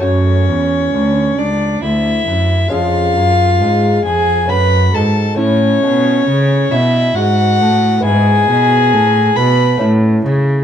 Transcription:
X:1
M:3/4
L:1/8
Q:1/4=68
K:F#m
V:1 name="Violin"
c3 d e2 | ^e3 g b a | c3 e f2 | g3 b z2 |]
V:2 name="Violin"
C3 D E2 | ^E3 G B A | C3 E F2 | G3 B z2 |]
V:3 name="Lute"
[A,CF]6 | [G,CG]4 [A,CF]2 | [A,CE]6 | [B,E]4 [A,CE]2 |]
V:4 name="Lute" clef=bass
F,, E,, D,, z D,, F,, | ^E,, F,, G,, E,, F,, G,, | A,, B,, C, B,, G,, A,, | G,, B,, A,, B,, A,, C, |]
V:5 name="Cello" clef=bass
F,, E,, D,, C,, D,, F,, | ^E,, F,, G,, E,, F,, G,, | A,, B,, C, B,, G,, A,, | G,, B,, A,, B,, A,, C, |]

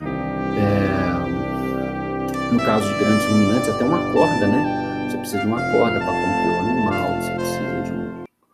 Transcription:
X:1
M:3/4
L:1/16
Q:1/4=66
K:Gmix
V:1 name="Trumpet section"
G8- G2 d e | d6 a2 g3 f | f2 a4 f2 c2 z2 |]
V:2 name="French horn section"
[CD]12 | [B,D]12 | [A,F]12 |]
V:3 name="Trombone section" clef=bass
[E,G,]12 | [B,,G,]12 | [C,A,]12 |]
V:4 name="Tuba" clef=bass
C,,12 | G,,,12 | F,,,12 |]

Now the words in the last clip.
É no caso de grandes ruminantes, até uma corda, né? Você precisa de uma corda para conter o animal, você precisa de um,